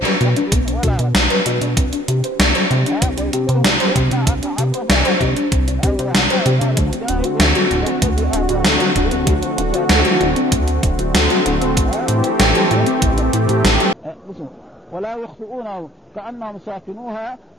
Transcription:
0.05 synth arpeggio sound B4, closed hi-hat
0.21 analog synth bass B2, synth arpeggio sound F#4, closed hi-hat
0.36 synth arpeggio sound D4, closed hi-hat
0.52 analog synth bass B1, synth arpeggio sound B3, kick, closed hi-hat
0.68 synth arpeggio sound D4, closed hi-hat
0.83 analog synth bass B2, synth arpeggio sound F#4, kick, closed hi-hat
0.99 analog synth bass B2, synth arpeggio sound B4, closed hi-hat
1.14 analog synth bass B1, synth arpeggio sound D5, snare, closed hi-hat
1.30 synth arpeggio sound B4, closed hi-hat
1.46 analog synth bass B2, synth arpeggio sound F#4, closed hi-hat
1.61 analog synth bass B2, synth arpeggio sound D4, closed hi-hat
1.77 analog synth bass C2, synth arpeggio sound C4, kick, closed hi-hat
1.93 synth arpeggio sound D4, closed hi-hat
2.08 analog synth bass C3, synth arpeggio sound G4, closed hi-hat
2.24 synth arpeggio sound C5, closed hi-hat
2.39 analog synth bass C2, synth arpeggio sound D5, snare, closed hi-hat
2.55 synth arpeggio sound C5, closed hi-hat
2.71 analog synth bass C3, synth arpeggio sound G4, closed hi-hat
2.86 synth arpeggio sound D4, closed hi-hat
3.02 analog synth bass C2, synth arpeggio sound C4, kick, closed hi-hat
3.17 synth arpeggio sound D4, closed hi-hat
3.33 analog synth bass C3, synth arpeggio sound G4, closed hi-hat
3.49 analog synth bass C3, synth arpeggio sound C5, closed hi-hat
3.64 analog synth bass C2, synth arpeggio sound D5, snare, closed hi-hat
3.80 synth arpeggio sound C5, closed hi-hat
3.96 analog synth bass C3, synth arpeggio sound G4, kick, closed hi-hat
4.11 analog synth bass C3, synth arpeggio sound D4, closed hi-hat
4.27 analog synth bass C2, synth arpeggio sound C4, kick, closed hi-hat
4.43 synth arpeggio sound D4, closed hi-hat
4.58 analog synth bass C3, synth arpeggio sound G4, closed hi-hat
4.74 synth arpeggio sound C5, closed hi-hat
4.89 analog synth bass C2, synth arpeggio sound D5, snare, closed hi-hat
5.05 synth arpeggio sound C5, closed hi-hat
5.21 analog synth bass C3, synth arpeggio sound G4, kick, closed hi-hat
5.36 synth arpeggio sound D4, closed hi-hat
5.52 analog synth bass C2, synth arpeggio sound C4, kick, closed hi-hat
5.68 synth arpeggio sound D4, closed hi-hat
5.83 analog synth bass C3, synth arpeggio sound G4, kick, closed hi-hat
5.99 analog synth bass C3, synth arpeggio sound C5, closed hi-hat
6.15 analog synth bass C2, synth arpeggio sound D5, snare, closed hi-hat
6.30 synth arpeggio sound C5, closed hi-hat
6.46 analog synth bass C3, synth arpeggio sound G4, closed hi-hat
6.61 analog synth bass C3, synth arpeggio sound D4, closed hi-hat
6.77 analog synth bass D2, analog synth pad D3 A3 C4 F#4, synth arpeggio sound A3, kick, closed hi-hat
6.93 synth arpeggio sound C4, closed hi-hat
7.08 analog synth bass D1, synth arpeggio sound D4, closed hi-hat
7.24 synth arpeggio sound F#4, closed hi-hat
7.39 analog synth bass D2, synth arpeggio sound A4, snare, closed hi-hat
7.55 synth arpeggio sound F#4, closed hi-hat
7.71 analog synth bass D1, synth arpeggio sound D4, closed hi-hat
7.86 synth arpeggio sound C4, closed hi-hat
8.02 analog synth bass D2, synth arpeggio sound A3, kick, closed hi-hat
8.18 synth arpeggio sound C4, closed hi-hat
8.33 analog synth bass D1, synth arpeggio sound D4, closed hi-hat
8.49 analog synth bass D1, synth arpeggio sound F#4, closed hi-hat
8.65 analog synth bass D2, synth arpeggio sound A4, snare, closed hi-hat
8.80 synth arpeggio sound F#4, closed hi-hat
8.96 analog synth bass D1, synth arpeggio sound D4, kick, closed hi-hat
9.11 analog synth bass D1, synth arpeggio sound C4, closed hi-hat
9.27 analog synth bass D2, synth arpeggio sound A3, kick, closed hi-hat
9.43 synth arpeggio sound C4, closed hi-hat
9.58 analog synth bass D1, synth arpeggio sound D4, closed hi-hat
9.74 synth arpeggio sound F#4, closed hi-hat
9.89 analog synth bass D2, synth arpeggio sound A4, snare, closed hi-hat
10.05 synth arpeggio sound F#4, closed hi-hat
10.21 analog synth bass D1, synth arpeggio sound D4, closed hi-hat
10.36 synth arpeggio sound C4, closed hi-hat
10.52 analog synth bass D2, synth arpeggio sound A3, kick, closed hi-hat
10.68 synth arpeggio sound C4, closed hi-hat
10.83 analog synth bass D1, synth arpeggio sound D4, kick, closed hi-hat
10.99 analog synth bass D1, synth arpeggio sound F#4, closed hi-hat
11.14 analog synth bass D2, synth arpeggio sound A4, snare, closed hi-hat
11.30 synth arpeggio sound F#4, closed hi-hat
11.46 analog synth bass D1, synth arpeggio sound D4, closed hi-hat
11.61 analog synth bass D1, synth arpeggio sound C4, closed hi-hat
11.77 analog synth bass A1, analog synth pad E3 G4, synth arpeggio sound A3, kick, closed hi-hat
11.92 synth arpeggio sound C4, closed hi-hat
12.08 analog synth bass A2, synth arpeggio sound E4, closed hi-hat
12.24 synth arpeggio sound G4, closed hi-hat
12.39 analog synth bass A1, synth arpeggio sound A4, snare, closed hi-hat
12.55 synth arpeggio sound G4, closed hi-hat
12.71 analog synth bass A2, synth arpeggio sound E4, closed hi-hat
12.86 synth arpeggio sound C4, closed hi-hat
13.02 analog synth bass A1, synth arpeggio sound A3, kick, closed hi-hat
13.18 synth arpeggio sound C4, closed hi-hat
13.33 analog synth bass A2, synth arpeggio sound E4, closed hi-hat
13.49 analog synth bass A2, synth arpeggio sound G4, closed hi-hat
13.64 analog synth bass A1, synth arpeggio sound A4, snare, closed hi-hat
13.80 synth arpeggio sound G4, closed hi-hat

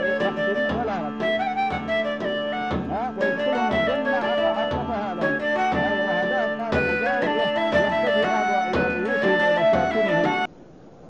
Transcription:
Already playing: hurdy-gurdy D3 A3
0.03 recorder C#5, frame drum
0.20 recorder D5, frame drum
0.36 recorder D5, frame drum
0.54 recorder D5
0.69 frame drum
1.03 frame drum
1.20 recorder E5, frame drum
1.37 recorder F#5 G5, frame drum
1.47 recorder F#5
1.55 recorder G5
1.70 recorder F#5, frame drum
1.88 recorder E5
2.04 recorder D5
2.20 recorder E5, frame drum
2.25 recorder D5
2.38 frame drum
2.53 recorder F#5, frame drum
2.70 hurdy-gurdy D3 A3, frame drum
3.05 frame drum
3.20 oud C#4, recorder C#5, frame drum
3.37 oud D4, recorder D5, frame drum
3.53 oud F#4, recorder F#5
3.71 oud E4, recorder E5, frame drum
3.87 oud D4, recorder D5
4.04 oud C#4, recorder C#5, frame drum
4.21 oud D4, recorder D5, frame drum
4.38 oud E4
4.54 oud D4, recorder D5
4.71 frame drum
5.04 frame drum
5.21 oud C#4, recorder C#5, frame drum
5.38 oud D4, recorder D5, frame drum
5.55 oud F#4, recorder F#5
5.72 oud D4, recorder D5, frame drum
5.89 frame drum
6.05 frame drum
6.22 frame drum
6.72 hurdy-gurdy D3 A3, oud B3, recorder B4, frame drum
6.89 oud B3
7.05 oud C#4, recorder C#5
7.22 oud D4, recorder E5, frame drum
7.26 recorder D5
7.39 oud D4
7.56 oud E4, recorder E5, frame drum
7.72 oud D4, recorder D5, frame drum
7.89 oud E4, recorder E5
8.06 oud D4, recorder D5
8.23 oud F#4, recorder F#5, frame drum
8.57 frame drum
8.73 oud B3, recorder B4, frame drum
8.90 oud B3
9.05 oud C#4, recorder C#5
9.22 oud D4, recorder D5, frame drum
9.40 oud D4
9.56 oud E4, recorder E5, frame drum
9.73 oud F#4, recorder F#5, frame drum
9.90 oud E4, recorder E5, frame drum
10.05 oud D4 E4, recorder D5
10.24 oud F#4, recorder F#5, frame drum

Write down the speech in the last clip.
أخذ ولا رد. ها؟ ويدخلهم الجنة عرفها لهم. أي وهداهم قال مجاهد يهتدي أهلها إلى بيوتهم ومساكنهم.